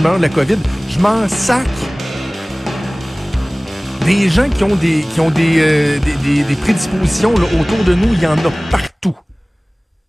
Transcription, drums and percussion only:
0.14 open hi-hat medium
0.32 open hi-hat medium
0.49 open hi-hat medium
0.65 kick loud
0.65 open hi-hat medium
0.82 open hi-hat medium
0.99 open hi-hat medium
1.16 open hi-hat medium
1.32 snare loud
1.32 open hi-hat medium
1.48 open hi-hat medium
1.66 kick medium
1.66 snare medium
1.82 snare medium
1.99 open hi-hat medium
1.99 crash medium
2.17 open hi-hat medium
2.34 open hi-hat medium
2.50 open hi-hat medium
2.66 snare loud
2.66 open hi-hat medium
2.83 open hi-hat medium
3.01 open hi-hat medium
3.17 open hi-hat medium
3.33 kick loud
3.33 open hi-hat medium
3.50 open hi-hat medium
3.68 open hi-hat medium
3.85 open hi-hat medium
4.02 snare loud
4.02 open hi-hat medium
4.19 open hi-hat medium
4.35 kick medium
4.35 open hi-hat medium
4.52 kick loud
4.52 open hi-hat medium
4.69 open hi-hat medium
4.86 open hi-hat medium
5.03 open hi-hat medium
5.19 open hi-hat medium
5.36 snare loud
5.36 open hi-hat medium
5.53 open hi-hat medium
5.69 open hi-hat medium
5.86 open hi-hat medium
6.03 kick loud
6.03 open hi-hat medium
6.20 open hi-hat medium
6.36 open hi-hat medium
6.53 open hi-hat medium
6.69 snare loud
6.69 open hi-hat medium
6.86 open hi-hat medium
7.02 kick medium
7.02 snare medium
7.20 snare loud
7.36 kick loud
7.36 crash loud
7.36 crash medium
7.53 kick medium
7.53 crash medium
7.69 snare loud
7.69 crash medium
7.86 kick medium
7.86 crash medium
8.03 kick loud
8.03 crash medium
8.20 crash medium
8.38 snare loud
8.38 crash medium
8.53 crash medium
8.71 kick loud
8.71 crash medium

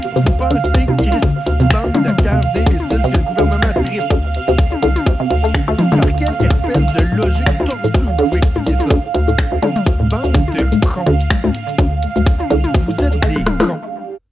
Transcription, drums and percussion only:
0.03 closed hi-hat medium
0.03 cabasa soft
0.16 cabasa soft
0.27 kick loud
0.27 cabasa medium
0.51 closed hi-hat loud
0.64 cabasa soft
0.74 kick loud
0.74 cabasa medium
0.88 high tom medium
0.99 closed hi-hat medium
0.99 cabasa soft
1.12 closed hi-hat soft
1.12 high tom medium
1.12 cabasa soft
1.22 kick loud
1.22 cabasa medium
1.47 closed hi-hat loud
1.60 cabasa soft
1.70 finger snap loud
1.70 kick loud
1.70 cabasa medium
1.95 closed hi-hat loud
1.95 mid tom medium
1.95 high tom medium
1.95 cabasa soft
2.08 mid tom medium
2.08 cabasa soft
2.18 kick loud
2.18 cabasa soft
2.43 closed hi-hat medium
2.56 cabasa soft
2.66 kick loud
2.66 cabasa medium
2.80 high tom medium
2.90 closed hi-hat medium
2.90 cabasa soft
3.04 closed hi-hat soft
3.04 cabasa soft
3.14 kick loud
3.14 cabasa soft
3.38 closed hi-hat loud
3.52 cabasa soft
3.62 finger snap loud
3.62 kick loud
3.62 mid tom medium
3.62 cabasa medium
3.76 high tom medium
3.87 closed hi-hat loud
3.87 cabasa soft
4.00 cabasa soft
4.10 kick loud
4.10 cabasa soft
4.34 closed hi-hat medium
4.48 cabasa soft
4.58 kick loud
4.58 cabasa soft
4.72 high tom medium
4.83 closed hi-hat medium
4.83 cabasa soft
4.96 closed hi-hat soft
4.96 high tom medium
4.96 cabasa soft
5.06 kick loud
5.06 cabasa soft
5.30 closed hi-hat medium
5.44 cabasa soft
5.54 finger snap loud
5.54 kick loud
5.54 cabasa soft
5.78 closed hi-hat medium
5.78 mid tom medium
5.78 high tom medium
5.78 cabasa soft
5.92 mid tom medium
5.92 high tom medium
5.92 cabasa soft
6.02 kick loud
6.02 cabasa soft
6.26 closed hi-hat medium
6.40 cabasa soft
6.50 kick loud
6.50 cabasa soft
6.64 high tom medium
6.74 closed hi-hat medium
6.74 cabasa soft
6.88 closed hi-hat soft
6.88 cabasa soft
6.98 kick loud
6.98 cabasa medium
7.22 closed hi-hat medium
7.36 cabasa soft
7.46 finger snap loud
7.46 kick loud
7.46 mid tom medium
7.46 cabasa medium
7.60 high tom medium
7.71 closed hi-hat medium
7.71 cabasa soft
7.84 cabasa soft
7.94 kick loud
7.94 cabasa medium
8.19 closed hi-hat medium
8.32 cabasa soft
8.42 kick loud
8.42 cabasa medium
8.56 high tom medium
8.67 closed hi-hat medium
8.67 cabasa soft
8.80 closed hi-hat soft
8.80 high tom soft
8.80 cabasa soft
8.90 kick loud
8.90 cabasa medium
9.15 closed hi-hat medium
9.28 cabasa soft
9.38 finger snap loud
9.38 kick loud
9.38 cabasa medium
9.62 closed hi-hat medium
9.62 mid tom medium
9.62 high tom medium
9.62 cabasa soft
9.76 mid tom medium
9.76 cabasa soft
9.86 kick loud
9.86 cabasa medium
10.11 closed hi-hat medium
10.24 cabasa soft
10.34 kick loud
10.34 cabasa medium
10.48 high tom soft
10.59 closed hi-hat medium
10.59 cabasa soft
10.72 closed hi-hat soft
10.72 cabasa soft
10.82 kick loud
10.82 cabasa medium
11.07 closed hi-hat medium
11.20 cabasa soft
11.30 finger snap loud
11.30 kick loud
11.30 mid tom medium
11.30 cabasa medium
11.44 high tom medium
11.55 closed hi-hat medium
11.55 cabasa soft
11.68 cabasa soft
11.78 kick loud
11.78 cabasa medium
12.03 closed hi-hat medium
12.03 cabasa soft
12.16 cabasa soft
12.26 kick loud
12.26 cabasa medium
12.40 closed hi-hat soft
12.40 high tom medium
12.51 closed hi-hat medium
12.51 cabasa soft
12.64 closed hi-hat soft
12.64 high tom soft
12.64 cabasa soft
12.74 kick loud
12.74 cabasa medium
12.99 closed hi-hat medium
12.99 cabasa soft
13.12 cabasa soft
13.22 finger snap loud
13.22 kick loud
13.22 cabasa medium
13.36 cross-stick medium
13.46 cross-stick medium
13.46 closed hi-hat medium
13.46 mid tom medium
13.46 high tom medium
13.46 cabasa soft
13.60 cross-stick medium
13.60 mid tom medium
13.60 high tom soft
13.60 cabasa soft

